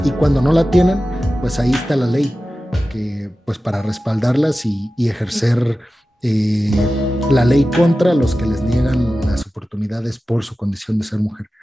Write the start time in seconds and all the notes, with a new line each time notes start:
Already playing: E3 F#3 G#3 A3 C#4 F#4 G#4 A4 E5
0.01 F#1
0.23 F#1 B3, kick, open hi-hat
0.73 F#1 F#5, kick, closed hi-hat
1.23 F#1, kick, closed hi-hat
1.73 clap, closed hi-hat
2.23 D#3 F#3, closed hi-hat
2.73 kick, snare
3.73 G#5
6.69 C#3 G#3
6.73 C#2 E3 B3 E4 B4 D#5, kick, closed hi-hat, crash
6.78 D#5
7.22 B5, closed hi-hat
7.72 clap, closed hi-hat
8.22 C#2, kick, open hi-hat
8.72 C#2 C#4, kick, closed hi-hat
9.22 C#2, kick, closed hi-hat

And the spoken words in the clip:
Y cuando no la tienen, pues ahí está la ley, que pues para respaldarlas y, ejercer eh, la ley contra los que les niegan las oportunidades por su condición de ser mujer.